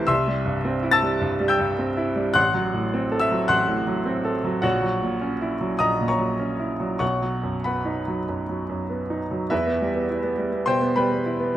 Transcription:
Already playing: C2 C3 E3 A3 E4 C5 A5 C6
0.07 C2 E5 C6 E6
0.27 G3
0.46 G2
0.65 C4
0.83 E4
0.91 A5 E6 A6
1.02 G3
1.21 G2
1.40 G3
1.48 G5 E6 G6
1.59 G2
1.78 C4
1.97 E4
2.16 G3
2.34 A1 F#5 C6 F#6
2.54 F#3
2.74 A2
2.94 C4
3.12 A4
3.20 E5 E6
3.31 F#3
3.48 A1 F#5 C6 F#6
3.68 A2
3.87 F#3
4.06 C4
4.25 A4
4.44 F#3
4.62 A#1 F#4 C#5 F#5
4.82 F#3
5.02 A#2
5.21 C#4
5.41 E4
5.61 F#3
5.79 A#1 D#5 A#5 D#6
6.01 A#2
6.08 C#5 A#5 C#6
6.19 F#3
6.39 C#4
6.60 E4
6.80 F#3
6.99 B1 C#5 F#5 C#6
7.22 F#3
7.43 F#2
7.64 B3 B4 F#5 B5
7.85 D#4
8.08 F#3
8.29 F#2
8.49 F#3
8.69 F#2
8.90 B3
9.10 D#4
9.31 F#3
9.50 E2 E4 B4 E5
9.67 B3
9.81 G3
9.95 B3
10.10 E4
10.23 B3
10.38 G3
10.52 B3
10.66 B2 C5 G5 C6
10.81 B3
10.96 G3 B4 G5 B5
11.12 B3
11.26 E4
11.40 B3

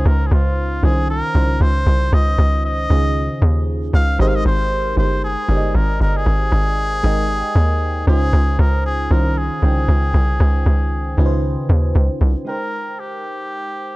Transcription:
Already playing: C#3 C#4 D#4 F4 C5
0.05 C#2 A#4
0.27 G#4
0.31 C#2 F4
0.82 C2 D#3 C#4 D#4 F4 G#4 C5
1.10 A#4
1.34 C2 C#3 C#4 D#4 F4 C5
1.61 C#2 C5
1.86 C2
2.12 C#2 D#5
2.38 C#2
2.65 D#5
2.89 C#2 C#3 C#4 D#4 F4 G#4
3.42 D#2
3.93 C#2 F5
4.19 G#1 G#3 D#4 G4 A#4 C5 D#5
4.28 F5
4.36 D#5
4.45 G#1 C5
4.96 G1 G#3 D#4 G4 A#4 C5
5.24 G#4
5.48 G1 G#3 D#4 G4 A#4 D5
5.57 D#5
5.74 G#1 A#4
6.00 G1 A#4
6.17 G#4
6.26 G#1
6.52 G#1
7.03 G#1 G#3 D#4 A#4 D#5 G5
7.55 D#2
8.07 C#2 C#3 C#4 D#4 F4 G#4 C5
8.33 C#2
8.59 C#2 A#4
8.86 G#4
9.10 C2 D#3 C#4 D#4 F4 A#4 C5
9.38 G#4
9.62 C2 C#3 C#4 D#4 F4 G5
9.88 C#2
10.14 C2
10.40 C#2
10.66 C#2
11.17 C#2 C#3 C#4 D#4 F4 B4
11.26 C5
11.69 D#2
11.95 C#2
12.21 C2
12.45 G#3 D#4 A#4 G5
12.49 A#4 C5
13.00 G4

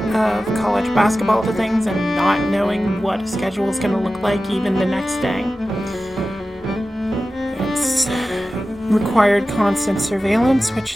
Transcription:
Already playing: D3 A3
0.00 A3 A4
0.11 F#3 F#4
0.24 G3
0.47 A3 A4, frame drum
0.71 B3
0.95 A3 A4, frame drum
1.20 G3
1.42 A3 A4, frame drum
1.55 F#3
1.66 A3 A4
1.90 D4 D5, frame drum
2.38 frame drum
2.62 F#3, frame drum
2.85 D3 G3 A3, frame drum
2.98 A3
3.10 A3
3.33 B3, frame drum
3.56 C4
3.80 B3, frame drum
3.92 A3
4.04 F#3
4.27 G3, frame drum
4.52 B3
4.74 B3, frame drum
4.87 C4
4.99 D4
5.22 B3, frame drum
5.58 A3
5.69 G3, frame drum
5.93 F#3
6.17 G3, frame drum
6.40 F#3
6.63 D3 G3 A3, frame drum
6.76 A3
6.86 A3
7.11 B3, frame drum
7.34 C4
7.59 D4, frame drum
7.83 C4
8.06 B3, frame drum
8.30 F#3
8.53 G3, frame drum
8.66 A3
8.78 A3
9.01 B3, frame drum
9.37 C4
9.48 D4, frame drum
9.73 frame drum
9.96 frame drum
10.18 F#2 F#4
10.41 G2 D3 A3 G4, frame drum
10.54 A2
10.65 A2 A4

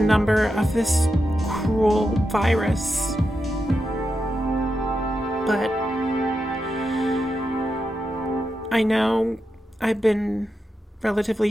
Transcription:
Already playing: D#4 G4 A#4 C5 D#5 G5 A#5 C6
0.01 G#1
0.11 kick
0.26 G#2 A#5
0.36 C2, open hi-hat
0.62 kick
0.88 D#2, open hi-hat
1.13 D#2 G3 B3 D4 E4, kick
1.39 C2 E4 E5 B5 D6, open hi-hat
1.64 C2 G3 B3 D4 E4, kick
1.90 open hi-hat
2.06 C2
2.10 B5
2.16 kick
2.28 G1 D5
2.42 E2, open hi-hat
2.67 kick
2.93 G1, open hi-hat
3.08 G3 B3 D4 E4
3.18 G3 B3 D4 E4, kick
3.34 C2
3.44 G1, open hi-hat
3.68 F1 C4 E4 G4 A4 E5 G5 C6, kick
3.79 E6
3.87 A5

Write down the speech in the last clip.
number of this cruel virus. But I know I've been relatively